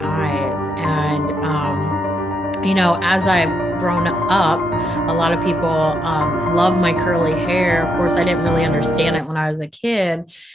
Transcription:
\new Staff \with { instrumentName = "Grand piano" } { \time 6/8 \key g \minor \tempo 4. = 79 << { <g, bes''>8 d'4 <fis, c'''>8 d'4 | <g, bes''>8 d'4 r4. | <bes,, bes''>8 d'4 <a,, c'''>8 ees'4 | <bes,, bes''>8 d'4 r4. |
<a,, c'''>8 ees'4 <bes,, bes''>8 d'4 | <b,, g''>8 d'4 <c, g''>8 bes8 ees'8 | } \\ { r16 g'16 bes''16 d''16 g'16 bes''16 r16 a'16 c'''16 d''16 a'16 c'''16 | r16 g'16 bes''16 d''16 g'16 bes''16 d''16 g'16 bes''16 d''16 g'16 bes''16 | r16 f'16 bes''16 d''16 f'16 bes''16 r16 f'16 c'''16 ees''16 f'16 c'''16 | r16 f'16 bes''16 d''16 f'16 bes''16 d''16 f'16 bes''16 d''16 f'16 bes''16 |
r16 f'16 c'''16 ees''16 f'16 c'''16 r16 f'16 bes''16 d''16 f'16 bes''16 | r16 f'16 g''16 d''16 f'16 g''16 r16 ees'16 g''16 bes'8 g''16 | } >> }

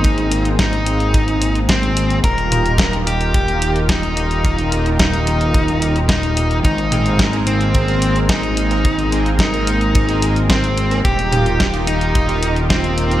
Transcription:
<<
  \new Staff \with { instrumentName = "Analog polysynth" } { \time 4/4 \key aes \major \tempo 4 = 109 r1 | r1 | r1 | r8 <c' aes' bes'>8. <c' aes' bes'>4 <c' aes' bes'>8. <c' aes' bes'>16 r8 <c' aes' bes'>16 |
r8 <c' aes' bes'>8. <c' aes' bes'>4 <c' aes' bes'>8. <c' aes' bes'>16 r8 <c' aes' bes'>16 | r8 <ees' f' g'>8. <ees' f' g'>4 <ees' f' g'>8. <ees' f' g'>16 r8 <ees' f' g'>16 | }
  \new Staff \with { instrumentName = "Lead electric guitar" } { \time 4/4 \key aes \major ees'4 ees'2 c'4 | bes'4. g'4. ees'4~ | ees'4 ees'2 ees'4 | ees'4. c'4. ees'4~ |
ees'4 ees'2 c'4 | g'4. ees'4. c'4 | }
  \new Staff \with { instrumentName = "Analog synth pad" } { \time 4/4 \key aes \major <aes bes c'>1 | <ees ees' f' g' bes'>1~ | <ees ees' f' g' bes'>1 | <aes bes c'>1~ |
<aes bes c'>1 | <ees ees' f' g' bes'>1 | }
  \new Staff \with { instrumentName = "Analog synth bass" } { \clef bass \time 4/4 \key aes \major aes,,1 | ees,,1~ | ees,,1 | aes,,1~ |
aes,,1 | ees,,1 | }
  \new DrumStaff \with { instrumentName = "Drums" } \drummode { \time 4/4 <hh bd>16 hh16 hh16 hh16 <hh bd sn>16 hh16 hh16 hh16 <hh bd>16 hh16 hh16 hh16 <hh bd sn>16 hh16 hh16 hh16 | <hh bd>16 hh16 <hh toml>16 hh16 <hh bd sn>16 hh16 hh16 hh16 <hh bd>16 hh16 hh16 hh16 <hh bd sn>16 hh16 hh16 hh16 | <hh bd>16 hh16 hh16 hh16 <hh bd sn>16 hh16 hh16 hh16 <hh bd>16 hh16 hh16 hh16 <hh bd sn>16 hh16 hh16 hh16 | <hh bd>16 hh16 <hh toml>16 hh16 <hh bd sn>16 hh16 hh16 hh16 <hh bd>16 hh16 hh16 hh16 <hh bd sn>16 hh16 hh16 hh16 |
<hh bd>16 hh16 hh16 hh16 <hh bd sn>16 hh16 hh16 hh16 <hh bd>16 hh16 hh16 hh16 <hh bd sn>16 hh16 hh16 hh16 | <hh bd>16 hh16 <hh toml>16 hh16 <hh bd sn>16 hh16 hh16 hh16 <hh bd>16 hh16 hh16 hh16 <hh bd sn>16 hh16 hh16 hh16 | }
>>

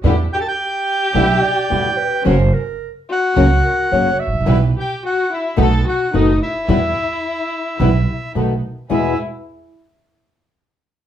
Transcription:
<<
  \new Staff \with { instrumentName = "Bandoneon" } { \time 4/4 \key e \minor \tempo 4 = 108 r8 g''32 a''32 g''2.~ g''16 | r4. fis''2 r8 | r8 g''8 fis''8 e''8 a''8 fis''8 dis''8 e''8~ | e''2. r4 |
e''8 r2. r8 | }
  \new Staff \with { instrumentName = "Clarinet" } { \time 4/4 \key e \minor r2 e''8 d''4 b'8 | c''8 ais'8. r4 r16 ais'8 cis''8 e''8~ | e''16 r2. r8. | r1 |
gis''8 r2. r8 | }
  \new Staff \with { instrumentName = "String section" } { \time 4/4 \key e \minor <d' e' g'>8 r4. <d' e' g'>8 r8 <d' e' g'>8 r8 | <cis' fis' ais'>8 r4. <cis' fis' ais'>8 r8 <cis' fis' ais'>8 r8 | <e' g' b'>8 r4. <dis' a' b'>8 r8 <dis' a' b'>8 r8 | <e' g' b'>8 r4. <e' g' b'>8 r8 <dis' a' b'>8 r8 |
<e' gis' b'>8 r2. r8 | }
  \new Staff \with { instrumentName = "Violin" } { \time 4/4 \key e \minor r8 g'32 a'32 g'2.~ g'16 | r4. fis'2 r8 | r8 g'8 fis'8 e'8 a'8 fis'8 dis'8 e'8~ | e'2. r4 |
e'8 r2. r8 | }
  \new Staff \with { instrumentName = "Nylon-string guitar" } { \clef bass \time 4/4 \key e \minor <b, d g b e'>8 r4. <b, d g b e'>8 r8 <b, d g b e'>8 r8 | <cis fis ais cis' fis'>8 r4. <cis fis ais cis' fis'>8 r8 <cis fis ais cis' fis'>8 r8 | <b, e g b e'>8 r4. <b, dis a b fis'>8 r8 <b, dis a b fis'>8 r8 | <b, e g b e'>8 r4. <b, e g b e'>8 r8 <b, dis a b fis'>8 r8 |
<e, b, e gis b e'>8 r2. r8 | }
  \new Staff \with { instrumentName = "Upright bass" } { \clef bass \time 4/4 \key e \minor e,16. r4. r32 b,,16. r8 r32 e,16. r8 r32 | fis,,16. r4. r32 cis,16. r8 r32 fis,,16. r16 gis,,32 a,,32 ais,,32 | b,,16. r4. r32 b,,16. r8 r32 fis,,16. r8 r32 | e,16. r4. r32 b,,16. r8 r32 b,,16. r8 r32 |
e,8 r2. r8 | }
>>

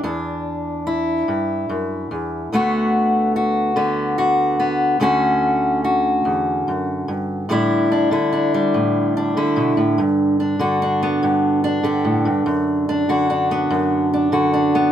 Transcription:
\new Staff \with { instrumentName = "Steel-string acoustic guitar" } { \time 6/8 \key d \major \tempo 4. = 48 << { d'4 e'2 | <d a b fis'>4 fis'8 b8 fis'8 b8 | <d a cis' fis'>4 fis'2 | <d g d' e'>8 d'16 e'16 d'16 g8. d'16 e'8. |
r8 d'16 fis'16 d'16 b8. d'16 g'8. | r8 d'16 fis'16 d'16 b8. d'16 fis'16 d'16 b16 | } \\ { e,4. g,8 fis,8 e,8 | d,4. d4. | d,4. e,8 fis,8 g,8 | a,8. d8. a,8. d16 b,16 a,16 |
g,8. d8. g,8. d16 a,16 g,16 | fis,8. d8. fis,8. d8. | } >> }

